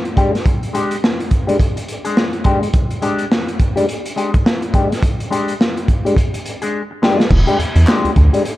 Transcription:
0.05 closed hi-hat
0.16 clean electric guitar G#3 D4 G4, kick, closed hi-hat
0.33 muted clean electric guitar stroke, snare, closed hi-hat
0.46 kick, closed hi-hat
0.63 closed hi-hat
0.73 clean electric guitar G#3 D4 G4, closed hi-hat
0.91 closed hi-hat
1.02 muted clean electric guitar stroke, snare
1.19 muted clean electric guitar stroke, closed hi-hat
1.31 kick, closed hi-hat
1.47 clean electric guitar G#3 D4 G4, closed hi-hat
1.59 kick, closed hi-hat
1.76 muted clean electric guitar stroke, closed hi-hat
1.88 closed hi-hat
2.05 clean electric guitar G#3 D4 G#4, closed hi-hat
2.17 snare
2.33 muted clean electric guitar stroke, closed hi-hat
2.44 clean electric guitar G#3 D4 G4, kick, closed hi-hat
2.62 muted clean electric guitar stroke, closed hi-hat
2.73 kick, closed hi-hat
2.90 closed hi-hat
3.02 clean electric guitar G#3 D4 G4, closed hi-hat
3.19 closed hi-hat
3.30 muted clean electric guitar stroke, snare
3.47 muted clean electric guitar stroke, closed hi-hat
3.59 kick, closed hi-hat
3.76 clean electric guitar G#3 D4 G4, closed hi-hat
3.88 muted clean electric guitar stroke, closed hi-hat
4.06 closed hi-hat
4.16 clean electric guitar G#3 D4 G4, closed hi-hat
4.33 muted clean electric guitar stroke, kick, closed hi-hat
4.44 muted clean electric guitar stroke, snare
4.62 closed hi-hat
4.73 clean electric guitar G#3 D4 G4, kick, closed hi-hat
4.90 muted clean electric guitar stroke, snare, closed hi-hat
5.03 kick, closed hi-hat
5.20 closed hi-hat
5.31 clean electric guitar G#3 D4 G4, closed hi-hat
5.48 closed hi-hat
5.59 muted clean electric guitar stroke, snare
5.77 muted clean electric guitar stroke, closed hi-hat
5.88 kick, closed hi-hat
6.05 clean electric guitar G#3 D4 G4, closed hi-hat
6.16 kick, closed hi-hat
6.34 muted clean electric guitar stroke, closed hi-hat
6.46 closed hi-hat
6.62 clean electric guitar G#3 D4 G#4, closed hi-hat
6.91 muted clean electric guitar stroke
7.02 clean electric guitar G#3 D4 G4, snare
7.19 muted clean electric guitar stroke, snare
7.30 analog synth bass E1, muted clean electric guitar stroke, kick, crash
7.47 clean electric guitar G#3 D4 G4, closed hi-hat
7.59 analog synth bass E2, muted clean electric guitar stroke, closed hi-hat
7.76 analog synth bass E2, muted clean electric guitar stroke, closed hi-hat
7.87 clean electric guitar G#3 D4 G4, snare, clap
8.04 analog synth bass D2, closed hi-hat
8.16 analog synth bass D2, muted clean electric guitar stroke, kick, closed hi-hat
8.33 clean electric guitar G#3 D4 G4, closed hi-hat
8.45 muted clean electric guitar stroke, closed hi-hat

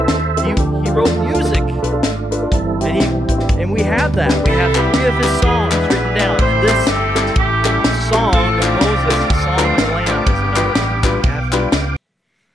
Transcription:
Already playing: tonewheel organ A4 C5 E5
0.00 grand piano C4 E4 A4 B4
0.08 fingered electric bass D#2, snare, closed hi-hat
0.37 grand piano C4 E4 A4 E5, closed hi-hat
0.46 grand piano C4 E4 A4 B4
0.56 fingered electric bass D2, grand piano D3, tonewheel organ F3 A3 D4 G4, kick, closed hi-hat
0.85 grand piano D4 F4 A4 F5, closed hi-hat
0.95 grand piano D4 F4 A4 D5
1.04 fingered electric bass E2, tonewheel organ D4 F4 A4, snare, closed hi-hat
1.34 fingered electric bass D2, grand piano D4 F4 A4 F5, closed hi-hat
1.44 grand piano D4 F4 A4 F5, snare
1.53 fingered electric bass C2, tonewheel organ F3 A3 D4 F4 A4, kick, closed hi-hat
1.82 fingered electric bass B1, grand piano D4 F4 A4 B4, closed hi-hat
1.92 grand piano D4 F4 A4 F5
2.03 fingered electric bass G#1, tonewheel organ A3 D4 F4, snare, closed hi-hat
2.31 grand piano D4 F4 A4 B4, closed hi-hat
2.42 grand piano D4 F4 A4 D5
2.51 fingered electric bass G1, grand piano G2, tonewheel organ E3 G3 C4 E4 A4, kick, closed hi-hat
2.80 grand piano C4 E4 G4 E5, tonewheel organ C4 E4 G4, closed hi-hat
2.90 grand piano C4 E4 G4 E5
3.00 fingered electric bass B1, snare, closed hi-hat
3.28 fingered electric bass A1, tonewheel organ G3 B3 D4, grand piano C4 E4 G4 G5, kick, closed hi-hat
3.38 grand piano C4 E4 G4 E5, snare
3.48 fingered electric bass G1, grand piano G2, tonewheel organ D3 G3 B3, kick, closed hi-hat
3.77 fingered electric bass E2, grand piano B3 D4 G4 D5, closed hi-hat
3.87 grand piano B3 D4 G4 D5
3.97 fingered electric bass D2, snare
4.14 mid tom
4.26 grand piano B3 D4 G4 B4, snare
4.36 grand piano B3 D4 G4 D5
4.44 fingered electric bass C2, grand piano C3, saxophone section E4 A4, tonewheel organ G4 B4 E5 B5, kick, crash
4.74 grand piano G3 C4 E4 B4, saxophone section B3 E4 G4, clap, ride bell
4.93 fingered electric bass D2, snare, ride bell
5.23 grand piano G3 C4 E4 B4, snare, clap, ride bell
5.33 snare
5.42 fingered electric bass E2, grand piano E3, saxophone section B3 D4 G#4, tonewheel organ G#4 D5, kick, ride bell
5.71 grand piano G#3 D4 E4 B4, saxophone section D4 G#4 B4, clap, ride bell
5.90 fingered electric bass A#1, snare, ride bell
6.18 grand piano G#3 D4 E4 D5, clap, ride bell
6.38 fingered electric bass A1, grand piano A2, saxophone section E4 G4 C5, tonewheel organ A4 G5 C6, kick, ride bell
6.67 grand piano G3 C4 E4 A4, clap, ride bell
6.87 fingered electric bass G1, saxophone section C4 E4 A4, snare, ride bell
7.15 grand piano G3 C4 E4 A4, snare, clap, ride bell
7.26 snare
7.34 fingered electric bass A1, grand piano A2, saxophone section C#4 E4 G4, tonewheel organ E5 C#6, kick, ride bell
7.65 grand piano G3 C#4 E4 A4, saxophone section C#4 E4 G4, clap, ride bell
7.84 fingered electric bass A#1, snare, ride bell
8.13 grand piano G3 C#4 E4 A4, clap, ride bell
8.32 fingered electric bass A1, grand piano A2, saxophone section C4 F4 A4, tonewheel organ C5 F5 A5 D6, kick, ride bell
8.60 grand piano A3 D4 F4 C5, saxophone section C4 D4 G4, clap, ride bell
8.81 fingered electric bass C2, snare, ride bell
9.09 grand piano A3 D4 F4 A4, clap, ride bell
9.20 snare
9.29 fingered electric bass D2, saxophone section C4 F4 A4, kick, ride bell
9.57 grand piano A3 D4 F4 B4, saxophone section C5, clap, ride bell
9.78 fingered electric bass G#1, saxophone section A4, snare, ride bell
10.07 grand piano A3 D4 F4 C5, saxophone section B3 D4 G4, clap, ride bell
10.26 fingered electric bass G1, grand piano G2, tonewheel organ B3 G5, kick, ride bell
10.55 grand piano G3 D4 F4 B4, clap, ride bell
10.75 fingered electric bass A1, snare, ride bell
11.03 grand piano G3 D4 F4 B4, kick, snare, clap, ride bell
11.23 fingered electric bass B1, kick, ride bell
11.53 grand piano G3 D4 F4 B4, clap, ride bell
11.72 fingered electric bass C#2, snare, ride bell

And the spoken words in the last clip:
He, he wrote music and he and we have that. We have three of his songs written down. And this Song of Moses and Song of the Lamb is another one that we have here.